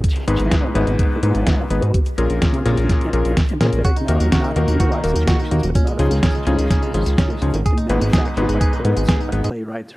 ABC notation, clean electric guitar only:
X:1
M:4/4
L:1/16
Q:1/4=126
K:Abdor
V:1 name="Clean electric guitar"
z16 | z16 | G E B, G, G E B, G, G E B, G, G E B, G, | D A, F, E, D A, F, E, D A, F, E, D A, F, E, |
A E C A, A E C A, A E C A, A E C A, |]